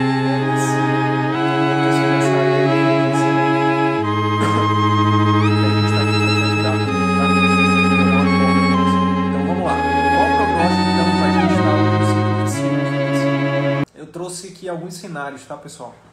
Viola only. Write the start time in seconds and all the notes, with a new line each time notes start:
Already playing: C4
0.44 D#4
1.34 E4
1.79 E4
2.24 F#4
2.68 E4
3.14 E4
4.05 D#4
6.89 C4
9.67 C#4
10.60 D#4
12.53 C#4